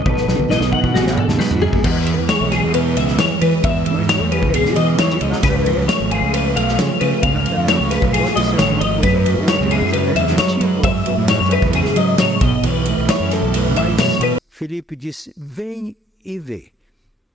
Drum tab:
CC |----------------|x---------------|----------------|----------------|
RD |----------------|--x-x-x-x-x-x-x-|x-x-x-x-x-x-x-x-|x-x-x-x-x-x-x-x-|
SD |-oo-oo--oo-oo---|----o-o----oo---|----o----o--o--o|----o------oo---|
T1 |o--o------------|----------------|----------------|----------------|
T2 |----------o-----|----------------|----------------|----------------|
FT |-------------oo-|----------------|----------------|----------------|
BD |o-----oo-------o|o---------------|o------o--------|o---------------|

CC |----------------|----------------|----------------|----------------|
RD |x-x-x-x-x-x-x-x-|x-x-x-x-x-x-x-x-|x-x-x-x-x-x-x-x-|x-x-x-x-x-x-x-x-|
SD |----o-o--o--o---|----o------oo---|----o----o--o---|----o-o-----o---|
T1 |----------------|----------------|----------------|----------------|
T2 |----------------|----------------|----------------|----------------|
FT |----------------|----------------|----------------|----------------|
BD |o------o--------|o---------------|o------o------o-|----------------|